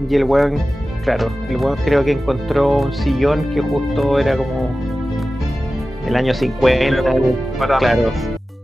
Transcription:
Already playing: D1 D3 A3 A4 F5 A5
0.26 D4
0.55 A1 A2 E3 A3 C4 A4 C5 E5 A5, taiko, impact
0.86 A1 A2 E4 C5 D5 G5
1.16 A1 A2 C4 C5 E5 A5
1.47 A1 A2 C4 C5 E5
1.77 A1 A2 A3 E4 A4 C5 E5 A5, taiko
2.37 A1 A2 A4 C5 E5 A5
2.68 A1 A2 A4 C5 E5
2.98 A1 A2 A3 D4 C5 D5 E5 A5, taiko
3.28 A1 A2 E4 C5 D5 G5
3.58 A1 A2 C4 C5 E5 A5
3.89 A1 A2 C4 C5 E5
4.19 A1 A2 A3 C4 A4 C5 E5 A5, taiko
4.51 E4
4.80 A1 A2 A4 C5 E5 A5
5.10 A1 A2 A4 C5 E5
5.40 D1 D2 D3 F3 A3 D4 F4 D5 F5 A5, taiko
5.71 D2 D3 A3 G4 D5 E5 G5
6.01 D2 D3 F3 A4 D5 F5 A5
6.31 D2 D3 F3 F4 D5 F5
6.61 D2 D3 F4 D5 F5 A5, taiko
7.23 D2 D3 D4 G4 D5 F5 A5
7.53 D2 D3 D4 A4 D5 F5
7.82 D2 D3 E4 B4 D5 F5 A5, taiko
8.13 D2 D3 A3 A4 D5 E5 G5

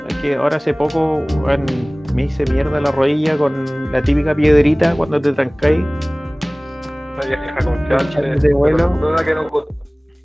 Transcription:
Already playing: D#3 G3 D4 F4
0.10 C4, finger snap, snare, closed hi-hat
0.51 A#3, shaker
0.90 closed hi-hat
1.27 D2 D#3 G3 D4, closed hi-hat, shaker
1.32 G4
1.63 D#3 G3 D4
1.68 G4, finger snap, snare, closed hi-hat
2.07 C2, shaker
2.45 F1 G3 A3 E4, kick, closed hi-hat
2.49 C4 F4
2.86 closed hi-hat, shaker
3.26 C4, finger snap, snare, closed hi-hat
3.66 shaker
4.04 G3, kick, closed hi-hat
4.41 E3 G3 A#3, kick
4.45 F1 A3 F4, closed hi-hat, shaker
4.81 E3 G3 A3, finger snap, snare, closed hi-hat
4.86 G4
5.23 shaker
5.62 D#2 D#3 G3 C4 D4, closed hi-hat
5.67 F4
6.02 closed hi-hat, shaker
6.42 C4, finger snap, snare, closed hi-hat
6.83 shaker
7.22 D4, closed hi-hat
7.56 D#3 F4, kick
7.61 D2 G3 D4 D#4 F4, closed hi-hat, shaker
7.98 D#3 G3 D5, finger snap, snare, closed hi-hat
8.03 F4
8.37 C2, kick, shaker
8.76 F2 F3 A3 E4, kick, closed hi-hat
8.80 C4 F4
8.87 G4
9.18 closed hi-hat, shaker

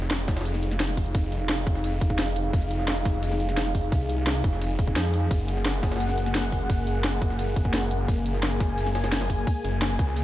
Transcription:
Already playing: F1 D#4 G#4 F5
0.02 snare
0.11 snare, closed hi-hat, ride
0.28 kick, snare, closed hi-hat, ride, shaker
0.37 snare, closed hi-hat
0.41 snare, closed hi-hat
0.45 closed hi-hat, ride
0.54 snare, shaker
0.63 closed hi-hat, ride, shaker
0.71 snare
0.80 snare, closed hi-hat, ride
0.89 snare
0.97 kick, closed hi-hat, open hi-hat, ride, shaker
1.06 closed hi-hat
1.15 F1, kick, closed hi-hat, ride
1.23 shaker
1.32 closed hi-hat, ride, shaker
1.49 snare, closed hi-hat, ride
1.67 kick, closed hi-hat, open hi-hat, ride, shaker
1.75 snare
1.84 closed hi-hat, ride
1.93 shaker
2.01 kick, closed hi-hat, ride, shaker
2.10 kick
2.19 snare, closed hi-hat, ride
2.27 snare, shaker
2.36 closed hi-hat, ride, shaker
2.53 F1, kick, closed hi-hat, ride
2.62 closed hi-hat
2.71 closed hi-hat, ride, shaker
2.79 snare
2.88 snare, closed hi-hat, ride
3.05 kick, snare, closed hi-hat, ride, shaker
3.14 closed hi-hat
3.23 closed hi-hat, ride
3.31 snare, shaker
3.40 closed hi-hat, ride, shaker
3.49 snare
3.57 snare, closed hi-hat, ride
3.66 snare
3.75 kick, closed hi-hat, open hi-hat, ride, shaker
3.83 closed hi-hat
3.92 C2, kick, closed hi-hat, ride
4.01 shaker
4.09 closed hi-hat, ride, shaker
4.27 snare, closed hi-hat, ride
4.44 F1, kick, closed hi-hat, open hi-hat, ride, shaker
4.53 snare
4.62 closed hi-hat, ride
4.70 closed hi-hat, shaker
4.79 kick, closed hi-hat, ride, shaker
4.87 kick
4.96 F2, snare, closed hi-hat, ride
5.05 snare, shaker
5.14 closed hi-hat, ride, shaker
5.31 F#1 A#3 F#5, kick, closed hi-hat, ride
5.40 closed hi-hat
5.48 closed hi-hat, ride, shaker
5.57 snare
5.66 snare, closed hi-hat, ride
5.83 kick, snare, closed hi-hat, ride, shaker
5.92 snare, closed hi-hat
5.96 snare, closed hi-hat
6.00 closed hi-hat, ride
6.09 snare, shaker
6.18 closed hi-hat, ride, shaker
6.26 snare
6.35 snare, closed hi-hat, ride
6.44 snare
6.52 kick, closed hi-hat, open hi-hat, ride, shaker
6.61 closed hi-hat
6.70 F#1, kick, closed hi-hat, ride
6.78 shaker
6.87 closed hi-hat, ride, shaker
7.04 snare, closed hi-hat, ride
7.22 kick, closed hi-hat, open hi-hat, ride, shaker
7.30 snare
7.39 closed hi-hat, ride
7.48 shaker
7.56 kick, closed hi-hat, ride, shaker
7.65 kick
7.74 snare, closed hi-hat, ride
7.82 snare, shaker
7.91 closed hi-hat, ride, shaker
8.08 F#1 G#5, kick, closed hi-hat, ride
8.17 closed hi-hat
8.26 closed hi-hat, ride, shaker
8.34 snare
8.43 snare, closed hi-hat, ride
8.60 kick, snare, closed hi-hat, ride, shaker
8.69 closed hi-hat
8.78 closed hi-hat, ride
8.86 snare, shaker
8.95 snare, closed hi-hat, ride, shaker
9.04 snare, closed hi-hat
9.12 snare, closed hi-hat, ride
9.21 snare, closed hi-hat
9.30 kick, closed hi-hat, open hi-hat, ride, shaker
9.38 closed hi-hat
9.47 kick, closed hi-hat, ride
9.56 shaker
9.64 F#1, closed hi-hat, ride, shaker
9.82 snare, closed hi-hat, ride
9.91 shaker
9.99 C#2, kick, closed hi-hat, open hi-hat, ride, shaker
10.08 snare
10.16 closed hi-hat, ride

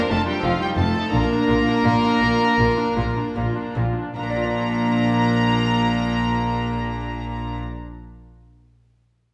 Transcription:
Already playing: A#3 D4 F4 A#4
0.10 F1 F2 A3 F4 A4 A5
0.27 G3 D4 G4 G5
0.40 F1 F2 C4 D#4 F4
0.44 F2 F3 F4 F5
0.60 G3 D#4 G4 G5
0.77 F1 F2 A3 F4 A4 A5
0.97 D#4
1.09 A#3 D4 F4 A#5
1.13 A#1 A#2 A#3 F4 A#4
1.33 D4
1.48 A#1 A#2 F4
1.68 D4
1.84 A#1 A#2 F4
2.05 D4
2.21 A#1 A#2 F4
2.42 D4
2.58 A#1 A#2 F4
2.79 D4
2.97 A#1 A#2 F4
3.18 D4
3.36 A#1 A#2 F4
3.57 D4
3.75 A#1 A#2 F4
3.97 D4
4.16 A#1 A#2 A#3 D4 A#5
4.23 A#3
4.30 D4
4.37 F4
4.44 D5

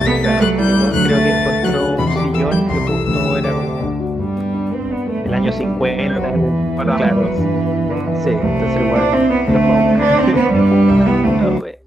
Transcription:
Already playing: C2
0.07 B3 A4 B6
0.24 A3 B4 A6
0.41 F#3 A4 F#6
0.58 G3 E4 G6
0.76 A3
0.93 D2 F#3 F#6
1.10 A3 A4 A6
1.28 B4
1.45 A4
1.63 F#3 F#4 F#6
1.80 D4
1.98 E2 B2 B5
2.07 C3 C6
2.15 D3 G4 D6
2.33 E3 A4 E6
2.51 G3 G4 G6
2.69 C2 C3 C6
2.87 E3 E4 A4 E6
3.07 D2 E3 E6
3.25 G4
3.43 D3 A4 D6
3.63 G4
3.81 D2
4.00 D4 F#4
4.17 G2 G3
4.36 B3
4.54 D4
4.72 C4 B4
4.89 B3 D5
5.07 A3 B4
5.25 B1 G3
5.43 A3 B3
5.62 G3 D4
5.79 F#3 F#4 B4
5.97 G3 D5
6.15 F#3 F#4 B4
6.33 E2 E3 B4
6.50 B3
6.67 E4
6.85 A3 B4
7.02 G3 E5
7.20 F#3 B4
7.37 G2 E3
7.54 B3
7.72 E4
7.89 D3 B4
8.07 E3 E5
8.25 B4
8.42 C2 A3 C5
8.60 C4
8.78 E4
8.96 D4 C5
9.13 C4 E5
9.30 B3 C5
9.48 D2 A3
9.66 C4
9.84 D4
10.00 D4 C5
10.18 C4 D5
10.36 B3 C5
10.52 G2 G3 B4
10.71 D4 G4
10.88 C2 E5
11.07 B3 E4 G4
11.24 D2 A3 C5
11.42 F#3 D4 F#4

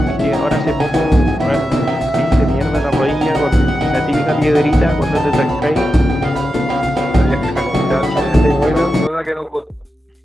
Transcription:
Already playing: E3 G#3 C#4 E4 F#5
0.06 C#5 E5 G#5, pandeiro, shaker, surdo
0.19 G#3 C#4 E4 A4 C#5 E5 G#5, pandeiro
0.33 C#5 E5 G#5 A#5, pandeiro, tamborim, shaker
0.51 C#3 E3 B3 D#4 E4 B4 C#5 E5, pandeiro, tamborim, shaker, surdo
0.67 B4 C#5 E5, pandeiro, shaker, surdo
0.80 G#5, muted cavaquinho stroke, pandeiro, tamborim
0.93 E3 B3 D#4 B4 C#5 E5, pandeiro, tamborim, shaker, surdo
1.11 G#2 E4 B4 C#5 E5, pandeiro, shaker, surdo
1.28 pandeiro, tamborim, shaker
1.40 E3 B3 D#4 E4 B4 C#5 E5, pandeiro, tamborim, surdo
1.54 B4 C#5 E5, pandeiro, shaker
1.72 C3 E3 A#3 D4 E4 A#4 C5 E5, pandeiro, shaker, surdo
1.87 A#4 C5 E5, pandeiro, tamborim, shaker
2.00 muted cavaquinho stroke, pandeiro, shaker, surdo
2.14 E3 A#3 D4 A#4 C5 E5, pandeiro, tamborim, shaker
2.32 G2, pandeiro, tamborim, shaker, surdo
2.48 A#4 C5 E5, pandeiro, tamborim, shaker, surdo
2.60 E3 A#3 D4 E4 A#4 C5 E5 F#5, pandeiro, shaker
2.74 A#4 C5 E5 G#5, pandeiro, shaker, surdo
2.92 B2 D#3 A#3 C#4 D#4 A#4 B4 D#5, pandeiro, tamborim, shaker, surdo
3.08 A#4 B4 D#5, pandeiro, shaker, surdo
3.21 D#3 A#3 C#4 A#5, muted cavaquinho stroke, pandeiro, tamborim, shaker
3.35 A#4 B4 D#5 F#5, pandeiro, tamborim, shaker, surdo
3.52 F#2 D#3 A#3 C#4 D#4 A#4 B4 D#5, pandeiro, shaker, surdo
3.68 pandeiro, tamborim, shaker
3.81 D#3 A#3 C#4 D#4 A#4 B4 D#5, pandeiro, tamborim
3.95 A#4 B4 D#5, pandeiro, shaker
4.13 B2 D#4 A#4 B4 D#5 F5, pandeiro, shaker, surdo
4.29 D#3 A#3 C#4 A#4 B4 D#5, pandeiro, tamborim, shaker
4.41 D#5, muted cavaquinho stroke, pandeiro, shaker, surdo
4.55 A#4 B4 D#5 F#5, pandeiro, tamborim, shaker
4.73 F#2 D#3 A#3 C#4, pandeiro, tamborim, shaker, surdo
4.89 A#4 B4 D#5, pandeiro, shaker, surdo
5.02 D#4 A#4 B4 D#5 G#5, pandeiro, shaker
5.15 A#4 B4 D#5 A5, pandeiro, tamborim, shaker
5.33 C#3 B3 F4 A4 C#5 F5 B5, pandeiro, tamborim, shaker, surdo
5.49 C#5 F5 B5, pandeiro, shaker, surdo
5.62 B5, muted cavaquinho stroke, pandeiro, tamborim
5.75 B3 F4 A4 C#5 F5 G5 B5, pandeiro, tamborim, shaker, surdo
5.93 C#3 A4 C#5 F5 B5, pandeiro, shaker, surdo
6.10 pandeiro, tamborim, shaker
6.22 B3 F4 A4 C#5 F5 B5, pandeiro, tamborim
6.35 C#5 F5 B5, pandeiro, shaker
6.53 C#3 B3 F4 A4 C#5 F5 B5, pandeiro, shaker, surdo
6.69 C#5 F5 B5, pandeiro, tamborim, shaker
6.81 muted cavaquinho stroke, pandeiro, shaker, surdo
6.95 B3 F4 A4 C#5 F5 B5, pandeiro, tamborim, shaker
7.14 C#3, pandeiro, tamborim, shaker, surdo
7.29 C#5 F5 B5, pandeiro, shaker, surdo
7.42 B3 F4 A4 C#5 F5 A5 B5, pandeiro
7.55 C#5 F5 B5 C#6, pandeiro, tamborim, shaker
7.73 F#3 C#4 E4 F#4 A4 C#5 E5, pandeiro, tamborim, shaker, surdo
7.89 A4 C#5 E5, pandeiro, shaker, surdo
8.01 C#4 E4 A4 B5, muted cavaquinho stroke, pandeiro, tamborim, shaker
8.15 A4 C#5 E5 A5, pandeiro, tamborim, shaker, surdo
8.32 C#3 C#4 E4 F#4 A4 C#5 E5, pandeiro, shaker, surdo
8.50 pandeiro, tamborim, shaker
8.61 F#4 A4 C#5 E5 G#5, pandeiro, tamborim, shaker
8.75 C#4 E4 A4 C#5 E5 C#6, pandeiro, shaker
8.93 F#3 F#4 A4 C#5 E5, pandeiro, shaker, surdo

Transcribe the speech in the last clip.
que ahora hace poco me hice mierda la rodilla con la típica piedrita cuando te trancáis. La vieja confiable. De vuelo. No, no la que.